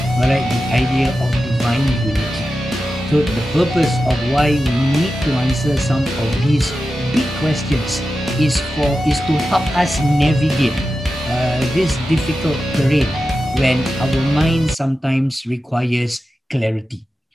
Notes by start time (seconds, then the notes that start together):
Already playing: B0 B1 F#5
0.22 B0 B1, kick
0.50 snare, open hi-hat
0.77 C1 C2 F#5, kick
1.05 B0 B1 D5, kick, open hi-hat
1.33 B0 B1 C#5, kick
1.59 B0 B1, snare, open hi-hat
1.65 D5
1.87 B0, kick
1.91 B1
2.15 C1 C2, kick, open hi-hat
2.52 C#5
2.71 B0 B1, snare, open hi-hat
3.27 B0 B1 B4, kick, open hi-hat
3.70 F#5
3.82 B0 B1, snare, open hi-hat
4.10 D1 D2 D5, kick
4.38 B0 B1, kick, open hi-hat
4.53 C#5
4.66 B0 B1 E5, kick
4.94 snare, open hi-hat
5.22 C1 C2 D5, kick
5.49 B0 B1, kick, open hi-hat
5.77 B0 B1 C#5, kick
6.05 B0 B1 B4, snare, open hi-hat
6.33 B0 B1 A4, kick
6.60 C1 C2, kick, open hi-hat
6.80 G4
6.90 B4
7.16 B0 B1 D5, snare, open hi-hat
7.71 B0 B1 B4, kick, open hi-hat
8.17 C#5
8.27 B0 B1, snare, open hi-hat
8.55 D1 D2, kick
8.59 D5
8.83 B0 B1 F#5, kick, open hi-hat
9.10 B0 B1, kick
9.39 snare, open hi-hat
9.67 C1 C2 E5, kick
9.94 B0 B1, kick, open hi-hat
9.98 F#5
10.21 B0 B1, kick
10.28 C#5
10.49 B0 B1, snare, open hi-hat
10.57 D5
10.78 B0 B1, kick
11.05 D1 D2, kick, open hi-hat
11.43 C#5
11.61 snare, open hi-hat
11.90 B0 B1, kick
12.17 B0 B1 B4, kick, open hi-hat
12.54 B4
12.60 C#5
12.72 B0 B1, snare, open hi-hat
13.01 D1 D2 D5, kick
13.14 F#5
13.29 B0 B1, kick, open hi-hat
13.57 B0 B1 B4, kick
13.85 C#5, snare, open hi-hat
14.13 C1 C2, kick
14.41 B0 B1 B4, kick, open hi-hat
14.68 B0 B1, kick